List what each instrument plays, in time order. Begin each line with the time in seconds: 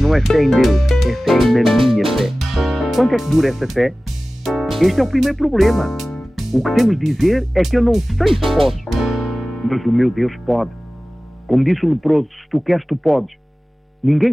Already playing: upright bass G1
0.12 kick
0.25 upright bass A1, ride
0.30 hollow-body jazz guitar A4
0.52 grand piano F3 A#3 C4 D4 A4, hollow-body jazz guitar C5
0.64 upright bass C2, hollow-body jazz guitar D5, hi-hat pedal, ride
0.89 hollow-body jazz guitar B4, ride
1.02 upright bass F2, ride
1.06 hollow-body jazz guitar C5
1.26 grand piano F3 A#3 C4 D4 A4, hollow-body jazz guitar F4, snare
1.39 upright bass A2, hollow-body jazz guitar A4, snare, hi-hat pedal
1.65 grand piano F3 A#3 C4 D4 A4, hollow-body jazz guitar D5, snare
1.77 upright bass A#2, snare
2.04 grand piano F3 A#3 C4 D4 A4, snare
2.16 upright bass C3, snare, hi-hat pedal
2.41 kick, crash
2.54 upright bass D2, grand piano C#4 D#4 F#4 A#4
2.80 grand piano C4 D4 F4 A4
2.93 closed hi-hat
3.18 open hi-hat
3.31 upright bass A1, open hi-hat
3.69 upright bass A1, closed hi-hat
4.06 upright bass B1, open hi-hat
4.45 grand piano C#4 D#4 F#4 A4, closed hi-hat
4.69 upright bass A1, snare, open hi-hat
4.83 upright bass F#1, open hi-hat
5.23 closed hi-hat
5.60 upright bass D2, grand piano C4 D4 F4 A4, open hi-hat
5.99 closed hi-hat
6.24 muted upright bass stroke
6.38 upright bass A1, open hi-hat
6.65 grand piano C4 D4 F4 A4
6.79 closed hi-hat
7.06 open hi-hat
7.19 upright bass B1, open hi-hat
7.64 closed hi-hat
7.93 kick, open hi-hat
8.09 upright bass F#1
8.26 snare
8.42 grand piano C#4 D#4 F#4 A4, snare
8.59 snare
8.75 upright bass A1
8.87 grand piano A#2 A#3
8.92 upright bass A#1, grand piano C4, kick, crash
8.97 grand piano D4 A4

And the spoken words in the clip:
não é fé em Deus, é fé na minha fé. Quanto é que dura essa fé? Este é o primeiro problema. O que temos de dizer é que eu não sei se posso. Mas o meu Deus pode. Como disse o leproso, se tu queres, tu podes. Ninguém